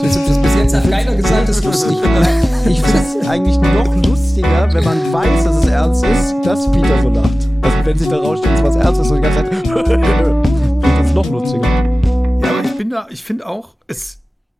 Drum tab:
CC |x---------------|----------------|----------------|----------------|
HH |-xxxxxxxxxxxxxxx|xxxxxxx-xxxxxxx-|xxx-xxx-xxxxxxxx|xxxxxxx-xxx-----|
SD |----o-------o---|----o-------o---|----o-------o---|----o-oo----o-oo|
BD |---oo-------o---|----o-------o---|----o-------o---|----o-------o---|